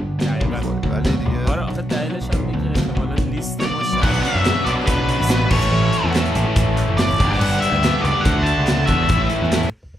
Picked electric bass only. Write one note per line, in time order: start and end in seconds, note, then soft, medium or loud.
0.42 0.76 B1 medium
0.84 1.01 D2 medium
1.05 1.14 D2 medium
1.26 1.43 B1 medium
2.21 2.30 B1 medium
2.33 2.50 B1 medium
2.55 2.72 D2 medium
2.76 2.84 D2 medium
2.97 3.14 B1 loud
3.93 4.01 B1 medium
4.03 4.20 B1 medium
4.35 4.52 F#2 medium
4.67 4.75 B1 loud
4.88 5.13 B1 medium
5.20 5.45 A1 medium
5.51 5.68 A1 medium
5.71 5.89 A1 medium
6.04 6.21 E2 medium
6.36 6.44 A1 loud
6.56 6.82 A1 loud
6.88 7.13 F#1 medium
7.20 7.37 G1 medium
7.41 7.58 G1 medium
7.72 7.89 D2 medium
8.04 8.13 C#2 loud
8.26 8.51 D2 loud
8.58 8.83 C#2 medium
8.88 9.05 E2 medium
9.10 9.27 A1 loud
9.42 9.59 E2 loud